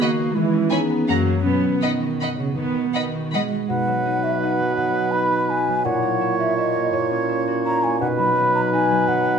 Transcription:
Already playing: D#3 D#4 F#4 B4
0.01 A#3 F#4 D#5 F#5 B5
0.19 B4
0.35 E3 G#3 E4
0.53 C#4
0.70 B3 D#4 G#4 C#5 G#5 B5
0.90 B4
1.08 F#2 F#3 A#3 C#4 C#5 F#5 A#5
1.27 C#4 F#4
1.44 B2 F#3 B3 C#4
1.64 B3
1.81 D#3 B3 D#4 D#5 F#5 B5
2.02 F#4
2.21 B4 D#5 F#5 B5
2.39 C#3 F#4
2.57 B2 D#3 B3
2.76 B3
2.95 D#3 D#4 D#5 F#5 B5
3.15 F#4
3.33 G#3 B4 D#5 F#5 B5
3.52 F#4
3.69 B2 D#4 B4 F#5
3.87 F#3
4.06 D#4
4.24 F#4 E5
4.43 D#4 F#5
4.61 F#3
4.77 B2 F#5
4.95 B3
5.11 D#4 B5
5.32 F#4
5.50 D#4 G#5
5.68 F#3
5.85 A#2 E4 C#5 F#5
6.02 A#3
6.21 E4
6.39 F#4 E5
6.58 E4 D#5
6.76 A#3
6.93 A#2 C#5
7.10 C#4
7.29 E4
7.48 F#4
7.66 E4 A#5
7.84 A#3 G#5
8.01 B2 D#4 B4 F#5
8.18 F#3 B5
8.37 D#4
8.55 F#4 A#5
8.73 D#4 G#5
8.91 F#3
9.08 B2 F#5
9.25 B3

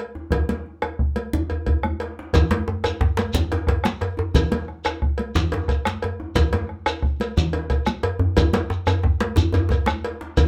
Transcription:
0.15 djembe tone
0.31 bombo low, cowbell, djembe slap, low conga, djembe bass
0.49 cowbell, djembe slap, high conga
0.66 djembe slap
0.82 bombo rim, cowbell, high conga, djembe tone
0.99 bombo low
1.16 cowbell, high conga
1.33 low conga, djembe bass
1.50 cowbell, high conga, djembe bass
1.66 bombo low, cowbell, high conga, djembe bass
1.83 bombo rim, high conga, djembe bass
2.00 bombo rim, cowbell, djembe slap
2.19 djembe slap
2.33 bombo low, cowbell, djembe slap, djembe tone, low conga, djembe bass, shekere
2.51 cowbell, djembe slap, high conga
2.68 bombo rim, djembe slap, djembe tone
2.84 bombo rim, cowbell, djembe tone, shekere
2.86 djembe tone
3.01 bombo rim, bombo low, djembe tone
3.17 cowbell, djembe slap, high conga, shekere
3.33 djembe slap, djembe tone, djembe bass, low conga, shekere
3.52 cowbell, djembe slap, djembe tone
3.67 bombo rim, bombo low, cowbell, djembe slap, djembe tone
3.84 bombo rim, djembe slap, high conga, shekere
4.01 bombo rim, cowbell, djembe tone
4.17 djembe tone
4.19 djembe tone
4.34 bombo low, cowbell, djembe slap, djembe bass, low conga, shekere
4.52 cowbell, djembe slap, high conga
4.68 bombo rim, djembe slap
4.85 bombo rim, cowbell, djembe tone, shekere
5.02 bombo rim, bombo low, djembe slap
5.18 cowbell, high conga
5.35 djembe slap, djembe bass, low conga, shekere
5.52 cowbell, djembe slap, djembe tone
5.54 djembe tone
5.68 bombo rim, bombo low, cowbell, djembe slap, shekere
5.85 bombo rim, djembe slap, high conga, shekere
6.02 bombo rim, cowbell, djembe tone
6.20 djembe tone
6.35 bombo low, cowbell, djembe slap, djembe bass, low conga, shekere
6.53 cowbell, djembe slap, djembe tone, high conga
6.69 bombo rim, djembe slap
6.86 bombo rim, cowbell, djembe tone, shekere
7.02 bombo rim, bombo low, djembe slap
7.20 cowbell, high conga, shekere
7.37 djembe slap, djembe bass, low conga, shekere
7.53 cowbell, djembe slap, djembe tone
7.70 bombo rim, bombo low, cowbell, djembe slap, shekere
7.86 bombo rim, djembe slap, high conga, shekere
8.03 bombo rim, cowbell, djembe tone
8.19 djembe tone, djembe bass
8.37 bombo low, cowbell, djembe tone, djembe bass, low conga, shekere
8.53 cowbell, djembe slap, high conga, shekere
8.70 djembe tone, shekere
8.87 bombo rim, cowbell, high conga, djembe tone, djembe bass, shekere
9.03 bombo low, djembe tone
9.20 bombo rim, cowbell, djembe slap, high conga
9.36 bombo rim, djembe tone, high conga, djembe bass, low conga, shekere
9.53 cowbell, djembe slap, high conga, djembe tone, djembe bass, shekere
9.69 bombo low, cowbell, djembe tone, shekere
9.86 bombo rim, djembe slap, high conga, djembe bass, shekere
10.04 cowbell, djembe slap
10.21 djembe slap
10.37 bombo low, cowbell, djembe slap, low conga, djembe bass, shekere

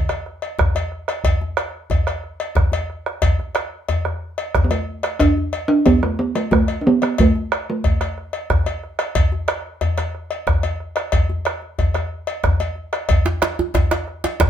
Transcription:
Already playing: D3
0.09 bombo rim, cowbell, djembe tone
0.26 bombo rim
0.42 cowbell
0.59 bombo rim, bombo low, djembe slap, djembe bass
0.75 cowbell, djembe tone
0.92 bombo rim
1.08 bombo rim, cowbell
1.24 bombo low, cowbell, djembe slap, djembe bass
1.41 djembe tone
1.57 bombo rim, cowbell, djembe slap
1.90 bombo low, cowbell, djembe slap, djembe bass
2.07 bombo rim, cowbell
2.23 bombo rim
2.40 cowbell
2.55 bombo rim, bombo low, djembe slap, djembe bass
2.72 cowbell, djembe tone
2.90 bombo rim
3.06 bombo rim
3.22 bombo rim, bombo low, cowbell, djembe slap, djembe bass
3.39 bombo rim, djembe tone
3.55 bombo rim, cowbell, djembe slap
3.89 cowbell, djembe slap, djembe bass
4.05 bombo rim, djembe tone
4.38 cowbell
4.55 bombo rim, bombo low, djembe slap, djembe bass
4.64 B3
4.71 A3, cowbell, djembe slap, djembe tone
5.03 bombo rim, cowbell
5.19 D4, bombo low, cowbell, djembe slap, djembe bass
5.37 djembe tone
5.53 cowbell, djembe slap
5.68 D4
5.86 B3, bombo low, cowbell, djembe slap, djembe bass
6.02 A3, bombo rim, djembe tone
6.19 B3, bombo rim
6.35 A3, cowbell
6.51 A3, bombo rim, bombo low, djembe slap, djembe bass
6.68 cowbell, djembe tone
6.81 D4
6.86 B3, bombo rim
7.02 B3, bombo rim, cowbell
7.18 A3, bombo low, cowbell, djembe slap, djembe bass
7.35 djembe tone
7.51 bombo rim, cowbell, djembe slap
7.70 A3
7.84 bombo low, cowbell, djembe slap, djembe bass
8.01 bombo rim, cowbell, djembe tone
8.18 bombo rim
8.33 cowbell
8.50 bombo rim, bombo low, djembe slap, djembe bass
8.66 cowbell, djembe tone
8.83 bombo rim
8.99 bombo rim, cowbell
9.15 bombo low, cowbell, djembe slap, djembe bass
9.32 djembe tone
9.48 bombo rim, cowbell, djembe slap
9.81 cowbell, djembe slap, djembe bass
9.98 bombo rim, cowbell, djembe tone
10.14 bombo rim
10.31 cowbell
10.47 bombo rim, bombo low, djembe slap, djembe bass
10.63 cowbell, djembe tone
10.80 bombo rim
10.96 bombo rim, cowbell
11.12 bombo low, cowbell, djembe slap, djembe bass
11.29 djembe slap, djembe tone
11.45 bombo rim, cowbell
11.62 djembe slap
11.79 bombo rim, bombo low, cowbell, djembe slap, djembe bass
11.94 bombo rim, cowbell, djembe tone
12.27 cowbell, djembe slap
12.44 bombo rim, bombo low, djembe slap, djembe bass
12.60 cowbell, djembe tone
12.75 djembe slap
12.93 bombo rim, cowbell
13.09 bombo low, cowbell, djembe slap, djembe bass
13.25 djembe slap, djembe tone
13.42 bombo rim, cowbell, djembe slap
13.59 djembe tone
13.74 bombo low, cowbell, djembe slap, djembe bass
13.91 bombo rim, cowbell, djembe slap, djembe tone
14.07 bombo rim
14.24 cowbell, djembe slap
14.40 bombo rim, bombo low, djembe slap, djembe bass

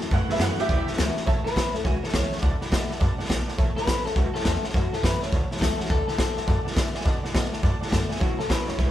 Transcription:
Already playing: A5
0.00 C#4 F#4, snare
0.11 F#2 A2 E3 F#5, kick, snare
0.28 C#3 F#3 B3 E5, muted upright bass stroke, snare
0.35 E3, snare
0.39 F#2 A2 F#3 A3 C#4 F#4 F#5, snare, hi-hat pedal
0.57 C#4 F#4 G4 E5, muted upright bass stroke, snare
0.68 D2 A2 E3, kick, snare
0.87 muted upright bass stroke, snare
0.93 A2, snare
0.97 C#2 E3 F#3 A3 C#4 F#4, snare, hi-hat pedal
1.16 C#4 F#4, muted upright bass stroke, snare
1.26 A1 A2 C#5 E5 A5, kick, snare
1.44 B4 C#5 E5 A5, muted upright bass stroke, snare
1.55 C#2 E3 A3 C#4 F#4 C#5 E5 A5, kick, snare, hi-hat pedal
1.73 E2 C#4 F#4 A4 C#5 E5 A5, snare
1.84 C#2 E2 F#4 C#5 E5 G#5, kick, snare
2.02 A4 C#5 E5 A5, muted upright bass stroke, snare
2.08 snare
2.13 C#2 E3 A3 C#4 F#4 C#5 E5 A5, kick, snare, hi-hat pedal
2.31 C#4 F#4 C#5 E5 A5, muted upright bass stroke, snare
2.38 snare
2.42 D2 D3 D5 F#5 A5, kick, snare
2.61 D5 F#5 B5, snare
2.71 B2 D3 A3 B3 F#4 D5 F#5 B5, kick, snare, hi-hat pedal
2.89 B3 F#4 D5 F#5 A5, muted upright bass stroke, snare
3.00 F#2 C#3 D5 F#5 A5, kick, snare
3.18 D5 F#5 A5, muted upright bass stroke, snare
3.25 snare
3.29 B1 B2 D5 F#5 A5, kick, snare, hi-hat pedal
3.47 D5 F#5 A5, snare
3.58 A1 A2 C#5 E5 A5, kick, snare
3.76 B4 C#5 E5 A5, muted upright bass stroke, snare
3.86 C#2 E3 A3 C#4 F#4 C#5 E5 A5, kick, snare, hi-hat pedal
4.05 E2 C#4 F#4 A4 C#5 E5 A5, snare
4.16 C#2 E2 F#4 C#5 E5 A5, kick, snare
4.34 A4 C#5 E5 A5, muted upright bass stroke, snare
4.40 snare
4.44 E2 E3 A3 C#4 F#4 A4 C#5 E5 A5, kick, snare, hi-hat pedal
4.63 C#4 F#4 C#5 E5 F#5, muted upright bass stroke, snare
4.69 snare
4.74 F#2 A2 F#4 C#5 E5 A5, kick, snare
4.92 A4 C#5 E5 A5, muted upright bass stroke, snare
5.03 F#2 E3 A3 C#4 F#4 B4 C#5 E5 A5, kick, snare, hi-hat pedal
5.20 C#4 F#4 C#5 E5 A5, muted upright bass stroke, snare
5.31 D2 E2 C#5 E5 A5, kick, snare
5.50 C#5 E5 A5, snare
5.57 E3 A3, snare
5.61 C#2 C#4 F#4 A4 C#5 E5 A5, kick, snare, hi-hat pedal
5.78 F#4 C#5 E5 A5, muted upright bass stroke, snare
5.85 snare
5.90 D2 D3 A4 D5 F#5 A5, kick, snare
6.08 A4 D5 F#5 A5, muted upright bass stroke, snare
6.17 F#2 D3 A3 B3 F#4 D5 F#5 A5, kick, snare, hi-hat pedal
6.35 A2 B3 F#4 D5 F#5 A5, snare
6.47 F#2 A2 D5 F#5 A5, kick, snare
6.65 D5 F#5 A5, muted upright bass stroke, snare
6.72 D3, snare
6.76 A2 A3 B3 F#4 D5 F#5 A5, kick, snare, hi-hat pedal
6.94 B3 F#4 D5 F#5 G#5, muted upright bass stroke, snare
7.01 D5, snare
7.05 B2 D3 F#5 A5, kick, snare
7.23 D5 F#5 A5, muted upright bass stroke, snare
7.34 B2 D3 A3 B3 F#4 D5 F#5 A5, kick, snare, hi-hat pedal
7.52 D5 F#5 A5, muted upright bass stroke, snare
7.63 F#2 A2 D5 F#5 A5, kick, snare
7.81 D5 F#5 A5, muted upright bass stroke, snare
7.87 D5 F#5, snare
7.92 F#2 D3 A3 B3 F#4 A5, kick, snare, hi-hat pedal
8.09 B3 F#4 D5 F#5 G#5, muted upright bass stroke, snare
8.16 C#5, snare
8.20 A1 A2 E3 F#4 E5 A5, kick, snare
8.37 A4 C#5 E5 A5, muted upright bass stroke, snare
8.48 C#2 A2 E3 F#3 A3 C#4 F#4 B4 C#5 E5 A5, kick, snare, hi-hat pedal
8.67 E2 C#4 F#4 C#5 E5 B5, snare
8.77 C#2 E2 A2 E3 C#5 E5 B5, kick, snare

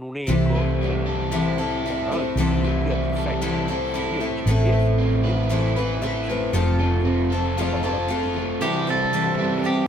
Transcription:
0.27 C2 C3 E3 G3 C4 E4 A4
0.55 A3
0.81 G3
1.06 A4
1.32 C3 E3 G3 C4 E4 A4
1.58 G3 C4 E4 A4
1.86 G3 C4 E4 A4
2.12 G3 A3 C4 E4 A4
2.36 C2 C3 E3 G3 C4
2.40 E4 A4
2.64 A3
2.90 G3
3.16 A4
3.42 C3 E3 G3 C4 E4 A4
3.68 G3 C4 E4 A4
3.94 G3 C4 E4 A4
4.20 G3 A3 C4 E4 A4
4.46 A1 A2 E3 A3 C4 E4 B4
4.72 A3
4.98 C4
5.24 B4
5.49 A2 E3 A3 C4 E4 B4
5.76 A3 C4 E4 B4
6.02 A3 C4 E4 B4
6.29 A3 C4 E4 B4
6.53 F1 F3 A3 C4 F4 A4
6.80 A3
7.05 C4
7.32 C4 F4 A4
7.58 F3 A3 C4 F4 A4
7.83 C4 F4 A4
8.08 A3 C4 F4 A4
8.36 A3
8.61 C3 E3 G3 C4 E4 G4 A4
8.87 G3 C4 E4 A4
9.13 C3 E3 G3 C4 E4 A4
9.38 C3 E3 G3 C4 E4
9.64 G3 C4 E4 G4 A4

